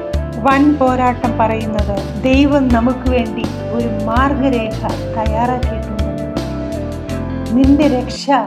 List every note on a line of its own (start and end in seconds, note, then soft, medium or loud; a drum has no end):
0.00 0.13 F3 soft
0.00 0.14 C4 soft
0.00 1.26 C4 medium
0.00 1.24 D4 medium
0.00 0.13 E4 soft
0.00 0.77 E4 medium
0.00 1.25 F4 medium
0.00 1.25 A4 medium
0.00 0.19 D5 medium
0.12 0.43 D2 medium
0.12 0.48 D3 soft
0.12 0.51 F3 medium
0.12 0.50 C4 medium
0.12 0.51 E4 medium
0.12 kick medium
0.12 closed hi-hat medium
0.17 0.89 E5 loud
0.32 closed hi-hat soft
0.49 0.80 E2 medium
0.49 0.84 D3 medium
0.49 0.87 C4 medium
0.49 0.88 E4 medium
0.49 snare loud
0.49 closed hi-hat medium
0.86 1.17 F#1 medium
0.86 1.05 D3 soft
0.86 1.06 F3 medium
0.86 1.06 C4 medium
0.86 1.03 E4 medium
0.86 1.27 E5 medium
0.86 closed hi-hat medium
1.05 1.24 F3 soft
1.05 1.24 C4 medium
1.05 1.23 E4 soft
1.05 closed hi-hat soft
1.23 1.68 G1 medium
1.23 1.79 G2 medium
1.23 1.79 D3 medium
1.23 1.79 F3 medium
1.23 2.23 B3 medium
1.23 1.79 B3 medium
1.23 2.23 D4 medium
1.23 1.77 D4 medium
1.23 2.24 F4 medium
1.23 2.24 A4 medium
1.23 2.71 D5 medium
1.23 closed hi-hat medium
1.60 closed hi-hat medium
1.78 1.94 B1 medium
1.78 1.96 F3 soft
1.78 1.97 B3 soft
1.78 1.97 D4 soft
1.78 kick medium
1.78 snare soft
1.78 closed hi-hat soft
1.96 2.27 D2 medium
1.96 2.51 G2 medium
1.96 2.52 D3 medium
1.96 2.52 F3 medium
1.96 2.52 B3 medium
1.96 2.50 D4 medium
1.96 snare loud
1.96 closed hi-hat medium
2.16 closed hi-hat soft
2.33 3.07 B1 medium
2.33 kick medium
2.33 closed hi-hat medium
2.52 2.90 F3 soft
2.52 2.89 B3 medium
2.52 2.87 D4 medium
2.52 closed hi-hat soft
2.70 3.69 B3 medium
2.70 3.70 D4 medium
2.70 3.70 F4 medium
2.70 3.71 A4 medium
2.70 kick medium
2.70 closed hi-hat medium
2.88 3.07 F3 soft
2.88 3.07 B3 soft
2.88 3.07 D4 soft
2.88 closed hi-hat soft
3.06 3.45 A1 medium
3.06 3.42 D3 medium
3.06 3.43 F3 medium
3.06 3.43 B3 medium
3.06 3.44 D4 medium
3.06 kick medium
3.06 closed hi-hat medium
3.25 closed hi-hat soft
3.42 3.73 G1 medium
3.42 3.79 G2 medium
3.42 3.78 D3 medium
3.42 3.79 F3 medium
3.42 3.80 B3 medium
3.42 3.81 D4 medium
3.42 4.13 D5 loud
3.42 snare loud
3.42 closed hi-hat medium
3.79 4.09 A1 medium
3.79 3.98 D3 medium
3.79 3.98 F3 medium
3.79 3.99 B3 medium
3.79 3.96 D4 medium
3.79 closed hi-hat medium
3.98 4.17 F3 soft
3.98 4.17 B3 soft
3.98 4.16 D4 medium
3.98 closed hi-hat soft
4.16 4.60 C2 medium
4.16 4.71 C3 medium
4.16 4.72 E3 medium
4.16 5.15 A#3 medium
4.16 4.71 A#3 medium
4.16 5.16 D4 medium
4.16 4.69 D4 medium
4.16 5.16 E4 medium
4.16 5.17 G4 medium
4.16 4.93 E5 loud
4.16 kick loud
4.16 closed hi-hat medium
4.53 closed hi-hat medium
4.70 4.86 A#1 medium
4.70 4.88 E3 soft
4.70 4.89 A#3 soft
4.70 4.89 D4 medium
4.70 snare soft
4.70 closed hi-hat soft
4.88 5.18 G1 medium
4.88 5.44 C3 medium
4.88 5.44 E3 medium
4.88 5.44 A#3 medium
4.88 5.42 D4 medium
4.88 5.29 C5 loud
4.88 snare loud
4.88 closed hi-hat medium
5.26 5.55 D2 medium
5.26 5.39 D5 medium
5.26 kick medium
5.26 closed hi-hat medium
5.38 5.47 C5 medium
5.43 5.82 E3 soft
5.43 5.80 A#3 soft
5.43 5.78 D4 medium
5.43 5.55 A#4 medium
5.43 closed hi-hat soft
5.54 5.66 C5 medium
5.62 5.92 C2 medium
5.62 6.62 A#3 medium
5.62 6.62 D4 medium
5.62 6.62 E4 medium
5.62 6.63 A4 medium
5.62 6.18 E5 loud
5.62 kick medium
5.62 closed hi-hat medium
5.79 5.99 A#3 soft
5.79 5.98 D4 soft
5.79 closed hi-hat soft
5.83 5.99 E3 soft
5.98 6.28 D2 medium
5.98 6.35 C3 soft
5.98 6.36 E3 soft
5.98 6.36 A#3 medium
5.98 kick medium
5.98 closed hi-hat medium
6.02 6.37 D4 medium
6.18 6.76 E5 loud
6.18 closed hi-hat soft
6.35 6.65 C2 medium
6.35 6.70 C3 medium
6.35 6.72 E3 medium
6.35 6.73 A#3 medium
6.35 6.73 D4 medium
6.35 snare loud
6.35 closed hi-hat medium
6.71 7.01 E1 medium
6.71 6.90 C3 medium
6.71 6.91 E3 medium
6.71 6.90 A#3 medium
6.71 6.88 D4 medium
6.71 7.12 D5 medium
6.71 closed hi-hat medium
6.90 7.08 E3 soft
6.90 7.09 A#3 soft
6.90 7.08 D4 soft
6.90 closed hi-hat soft
7.07 7.52 F1 medium
7.07 7.63 F3 medium
7.07 8.07 A3 medium
7.07 7.63 A3 medium
7.07 8.08 C4 medium
7.07 7.63 C4 medium
7.07 8.08 E4 medium
7.07 7.61 E4 medium
7.07 8.09 G4 medium
7.07 8.16 C5 loud
7.07 closed hi-hat medium
7.46 closed hi-hat medium
7.62 7.78 A1 medium
7.62 7.81 A3 soft
7.62 7.81 C4 soft
7.62 7.81 E4 soft
7.62 kick medium
7.62 snare soft
7.62 closed hi-hat soft
7.82 8.11 C2 medium
7.82 8.00 F3 medium
7.82 8.00 A3 medium
7.82 8.00 C4 medium
7.82 7.98 E4 medium
7.82 snare loud
7.82 closed hi-hat medium
7.99 8.16 A3 soft
7.99 8.16 C4 soft
7.99 8.16 E4 soft
7.99 closed hi-hat soft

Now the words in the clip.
വൻ പോരാട്ടം പറയുന്നത് ദൈവം നമുക്ക് വേണ്ടി ഒരു മാർഗരേഖ തയ്യാറാക്കിയിട്ടുണ്ടെന്നാണ്. നിന്റെ രക്ഷ